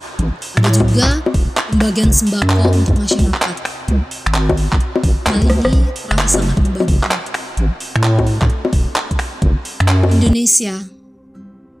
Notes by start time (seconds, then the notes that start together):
0.19 A1, closed hi-hat
0.42 open hi-hat
0.57 A2, finger snap, closed hi-hat
0.65 clap, closed hi-hat
0.80 kick, closed hi-hat, high bongo
0.88 open hi-hat
1.03 A2, kick, clap, closed hi-hat
1.11 closed hi-hat
1.26 high bongo
1.34 E1, kick, open hi-hat
1.57 clap, closed hi-hat
1.73 kick, closed hi-hat
1.80 finger snap, open hi-hat
2.04 F#1, kick, closed hi-hat
2.27 open hi-hat
2.42 F#2, finger snap, closed hi-hat
2.50 clap, closed hi-hat
2.65 closed hi-hat, high bongo
2.73 open hi-hat
2.88 F#2, kick, closed hi-hat
2.96 closed hi-hat
3.11 high bongo
3.19 C#2, kick, open hi-hat
3.34 clap
3.42 clap, closed hi-hat
3.57 closed hi-hat
3.65 finger snap, open hi-hat
3.88 C#2, closed hi-hat
4.11 open hi-hat
4.26 G#1, finger snap, closed hi-hat
4.34 clap, closed hi-hat
4.49 kick, closed hi-hat, high bongo
4.57 open hi-hat
4.72 G#1, kick, clap, closed hi-hat
4.80 closed hi-hat
4.96 high bongo
5.04 G#1, kick, open hi-hat
5.27 C#2, clap, closed hi-hat
5.42 C#2, kick, closed hi-hat
5.50 cross-stick, open hi-hat
5.65 G#1, cross-stick
5.73 B1, kick, closed hi-hat
5.96 open hi-hat
6.11 F#1, finger snap, closed hi-hat
6.19 clap, closed hi-hat
6.34 closed hi-hat, high bongo
6.42 open hi-hat
6.57 F#1, kick, closed hi-hat
6.65 closed hi-hat
6.80 high bongo
6.88 F#1, kick, open hi-hat
7.03 clap
7.11 clap, closed hi-hat
7.26 closed hi-hat
7.34 finger snap, open hi-hat
7.57 A1, closed hi-hat
7.80 open hi-hat
7.96 A2, finger snap, closed hi-hat
8.03 clap, closed hi-hat
8.19 kick, closed hi-hat, high bongo
8.27 open hi-hat
8.42 A2, kick, clap, closed hi-hat
8.50 closed hi-hat
8.65 high bongo
8.73 E1, kick, open hi-hat
8.96 clap, closed hi-hat
9.11 kick, closed hi-hat
9.19 finger snap, open hi-hat
9.42 F#1, kick, closed hi-hat
9.65 open hi-hat
9.80 F#2, finger snap, closed hi-hat
9.88 clap, closed hi-hat
10.03 closed hi-hat, high bongo
10.11 open hi-hat
10.26 F#2, kick, closed hi-hat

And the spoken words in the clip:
Ada juga pembagian sembako untuk masyarakat. Hal ini terasa sangat membantu. Indonesia,